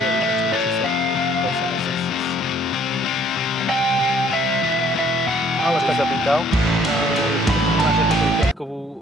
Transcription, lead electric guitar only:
0.00 0.21 E5 medium
0.23 0.54 E5 loud
0.52 0.85 C#5 medium
0.84 1.75 F5 medium
3.70 4.33 G5 loud
4.33 4.91 E5 loud
4.99 5.26 E5 medium
5.28 5.59 F#5 medium
5.60 6.26 G5 medium
7.50 7.79 B5 loud
7.79 8.11 A5 loud
8.11 8.41 G5 loud
8.41 8.51 F5 medium

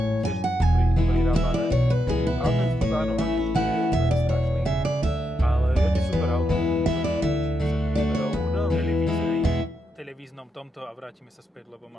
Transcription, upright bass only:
0.00 0.37 A1 medium
0.60 1.48 E1 medium
1.71 2.00 B1 medium
2.07 2.39 C#2 medium
2.44 2.75 B1 medium
2.81 3.69 A1 loud
3.92 4.79 E1 medium
5.02 5.31 D2 medium
5.39 5.70 C#2 medium
5.75 6.07 D2 medium
6.12 6.42 E2 medium
6.49 6.81 F#2 medium
6.86 7.17 E2 medium
7.22 8.10 D2 medium
8.33 9.21 E2 medium
9.44 9.62 E2 medium

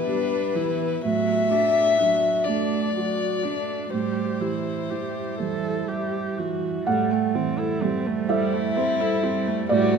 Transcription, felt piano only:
0.00 1.00 A2 medium
0.00 0.36 B3 soft
0.00 0.56 E4 soft
0.00 0.08 G4 soft
0.08 0.85 G4 soft
0.56 1.04 E4 soft
1.05 3.89 A2 medium
1.52 2.28 F#4 medium
2.00 2.77 D4 soft
2.48 3.25 A3 soft
2.97 3.74 F#4 soft
3.45 3.93 D4 soft
3.93 6.83 A2 soft
4.41 5.20 G4 soft
4.92 5.69 E4 soft
5.40 6.18 G3 soft
5.89 6.67 G4 soft
6.40 6.87 E4 soft
6.87 9.67 A2 medium
6.87 8.25 F#5 medium
7.35 8.10 E3 medium
7.82 8.57 G3 medium
8.29 9.05 E4 medium
8.29 9.66 E5 medium
8.77 9.52 C5 medium
9.23 9.70 E4 medium
9.69 9.98 A2 medium
9.69 9.98 D5 loud

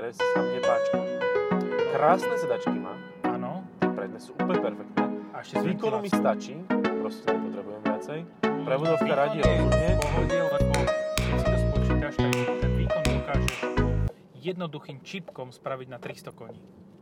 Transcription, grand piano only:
0.20 0.65 B4 loud
0.63 1.18 C#5 loud
1.21 1.35 B4 medium
1.35 1.73 G#4 medium
1.71 1.79 B4 medium
1.79 2.24 A#4 medium
2.22 3.05 B4 medium
8.85 9.45 E5 loud
9.43 9.70 D#5 loud
9.72 10.32 D#5 loud
10.29 10.90 C#5 loud
10.87 11.35 D#5 loud
11.38 11.46 E5 medium
11.45 12.35 D#5 loud
12.32 12.92 B4 medium
12.90 13.73 D#5 medium

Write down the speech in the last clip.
RS sa mne páčka. No. Krásne sedačky má, Áno. tie predné sú úplne perfektné. A ešte s výkonu mi stačí, proste nepotrebujem viacej. Mm, Prevodovka je rozumne. v pohode, lebo keď si to spočítaš, tak ten výkon dokážeš jednoduchým čipkom spraviť na 300 koní.